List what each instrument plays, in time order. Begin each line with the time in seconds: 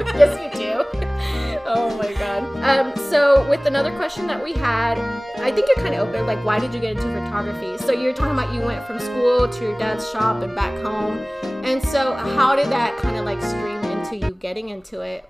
Already playing: upright bass C2, hollow-body jazz guitar A#4
0.14 steel-string acoustic guitar A#3 C4 D#4 G4, bandoneon C5 F5, ride
0.34 bandoneon D#5 G5
0.51 steel-string acoustic guitar A#3 C4 D#4 G4, bandoneon C5 D#5, snare, ride
0.72 bandoneon A#4 D5
0.91 upright bass C2, bandoneon G4 C5, kick, ride
1.33 steel-string acoustic guitar A#3 C4 D#4 G4, ride
1.74 steel-string acoustic guitar A#3 C4 D#4 G4, hollow-body jazz guitar G4, snare
1.89 snare
2.02 snare
2.14 upright bass D#2, bandoneon G4 A#4, hollow-body jazz guitar G4, kick, closed hi-hat
2.54 steel-string acoustic guitar G3 A#3 D#4 G4, bandoneon A#4 D#5, closed hi-hat
2.95 steel-string acoustic guitar G3 A#3 D#4 G4, bandoneon A#4 D5, snare, closed hi-hat
3.34 upright bass A#1, hollow-body jazz guitar D#4, bandoneon A#4 D#5, kick, closed hi-hat
3.56 bandoneon G#4 C5
3.76 steel-string acoustic guitar G#3 A#3 D#4 F4, bandoneon F4 A#4, closed hi-hat
4.15 steel-string acoustic guitar G#3 A#3 D#4 F4, bandoneon F4 G#4, snare, closed hi-hat
4.51 bandoneon A#4 C5, closed hi-hat
4.56 upright bass G#1, hollow-body jazz guitar D#4, bandoneon D#4, kick
4.95 steel-string acoustic guitar G#3 A#3 D#4 G#4, hollow-body jazz guitar A#4, bandoneon A#4 F5, closed hi-hat
5.34 steel-string acoustic guitar G#3 A#3 D#4 G#4, hollow-body jazz guitar G#4, bandoneon D#5, snare, closed hi-hat
5.39 bandoneon A#4
5.73 upright bass A#1, bandoneon A#4 F5, hollow-body jazz guitar A#4, kick, closed hi-hat
5.78 steel-string acoustic guitar F3 A#3 D#4 F4
5.95 bandoneon A#4 D5
6.15 upright bass A#1, steel-string acoustic guitar F3 A#3 D4 F4, bandoneon F4 C5, hollow-body jazz guitar A#4, closed hi-hat
6.55 steel-string acoustic guitar F3 A#3 D4 F4, bandoneon F4 A#4, snare, closed hi-hat
6.95 upright bass D#2, bandoneon F4 A#4, hollow-body jazz guitar D5, kick, closed hi-hat
7.36 steel-string acoustic guitar F3 A#3 D#4 F4, bandoneon A#4 D#5, closed hi-hat
7.78 steel-string acoustic guitar F3 A#3 D#4 F4, bandoneon A#4 D5, snare, closed hi-hat
8.16 upright bass G#1, bandoneon G#4 C5, kick, closed hi-hat
8.22 hollow-body jazz guitar C5
8.56 steel-string acoustic guitar G#3 C4 D#4 G#4, bandoneon C5 F5
8.60 closed hi-hat
8.96 steel-string acoustic guitar G#3 C4 D#4 G#4, hollow-body jazz guitar G#4, bandoneon C5 D#5, snare, closed hi-hat
9.37 upright bass A#1, bandoneon F4 A#4, hollow-body jazz guitar G4, kick, closed hi-hat
9.79 steel-string acoustic guitar G#3 A#3 D#4 F4, bandoneon A#4 D#5, closed hi-hat
10.17 upright bass A#1, steel-string acoustic guitar G#3 A#3 D4 F4, hollow-body jazz guitar F4, bandoneon A#4 D5, snare, closed hi-hat
10.46 bandoneon D5 F5
10.60 upright bass D#2, hollow-body jazz guitar G4, bandoneon C5 D#5, kick, closed hi-hat
11.00 steel-string acoustic guitar G3 A#3 C4 D#4, closed hi-hat
11.22 hollow-body jazz guitar F4
11.42 steel-string acoustic guitar G3 A#3 C4 D#4, hollow-body jazz guitar F4, snare, closed hi-hat
11.66 hollow-body jazz guitar D#4
11.83 upright bass D#2, hollow-body jazz guitar D#4, bandoneon D#4 G4, kick, closed hi-hat
12.23 steel-string acoustic guitar D#3 G3 A#3 D#4 G4, bandoneon G4, closed hi-hat
12.27 bandoneon C5
12.63 steel-string acoustic guitar D#3 G3 A#3 D#4 G4, bandoneon G4, snare, closed hi-hat
12.68 bandoneon A#4
13.03 upright bass A#1, hollow-body jazz guitar F4, bandoneon G#4 C5, kick, closed hi-hat
13.26 bandoneon G4 A#4
13.41 steel-string acoustic guitar F3 G#3 A#3 D#4 F4, bandoneon F4 G#4, closed hi-hat
13.82 steel-string acoustic guitar F3 G#3 A#3 D#4 F4, bandoneon D#4 G4, snare, closed hi-hat
14.22 upright bass G#1, bandoneon D#4 A#4, hollow-body jazz guitar G#4, kick, closed hi-hat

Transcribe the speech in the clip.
yes, you do. oh my god. Um. So with another question that we had, I think you're kind of open. Like, why did you get into photography? So you're talking about you went from school to your dad's shop and back home. And so, how did that kind of like stream into you getting into it?